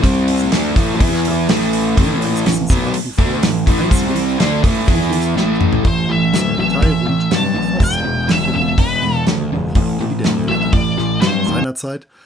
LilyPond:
<<
  \new Staff \with { instrumentName = "Lead electric guitar" } { \time 4/4 \key a \minor \tempo 4 = 123 r1 | r1 | r1 | c''8 e''4 e''4. a''4 |
g''4 e''8 e''8 b'4 r4 | r4. e''8 d''4 c''4 | }
  \new Staff \with { instrumentName = "Overdriven electric guitar" } { \clef bass \time 4/4 \key a \minor <c g c'>4 <d a d'>8 <a, e a>8 <e b e'>4 <a, e a>4 | <a, e a>4 <a, e>8 <b, fis b>8 r8 <d a d'>8 <a, e>8 <a, e a>8 | <c g c'>4 <d a d'>8 <a, e a>8 <e b e'>4 <a, e a>4 | <a, e>8 <a, e>8 <a, fis>8 <a, fis>8 <a, e>8 <a, e>8 <a, fis>8 <a, fis>8 |
<e, b,>8 <e, b,>8 <e, cis>8 <e, cis>8 <e, b,>8 <e, b,>8 <e, cis>8 <e, cis>8 | <a, e>8 <a, e>8 <a, fis>8 <a, fis>8 <a, e>8 <a, e>8 <a, fis>8 <a, fis>8 | }
  \new Staff \with { instrumentName = "Picked electric bass" } { \clef bass \time 4/4 \key a \minor c,4 d,8 a,,8 e,4 a,,4 | a,,4 a,,8 b,,8 r8 d,8 a,,8 a,,8 | c,4 d,8 a,,8 e,4 a,,4 | a,,8 a,,8 d,8 a,,8 a,,8 a,,8 g,8 a,,8 |
e,,8 e,,8 e,,8 e,,8 e,,8 e,,8 d,8 e,,8 | a,,8 a,,8 d,8 a,,8 a,,8 a,,8 g,8 dis,8 | }
  \new DrumStaff \with { instrumentName = "Drums" } \drummode { \time 4/4 <hho bd>8 hho8 <hho sn>8 <hho bd sn>8 <hho bd>8 hho8 <hho sn>8 hho8 | <hho bd>8 hho8 <hho sn>8 <hho bd sn>8 hho8 <hho bd>8 <hho sn>8 <hho bd>8 | <hho bd>8 hho8 <hho sn>8 <hho bd>8 <hho bd>16 sn16 hho8 sn8 toml16 tomfh16 | <hho bd>4 <hho sn>4 <hho bd>4 <hho sn>4 |
<hho bd>4 <hho sn>4 <hho bd>4 <hho sn>4 | <hho bd>4 <hho sn>4 <hho bd>8 sn8 <hho sn>4 | }
>>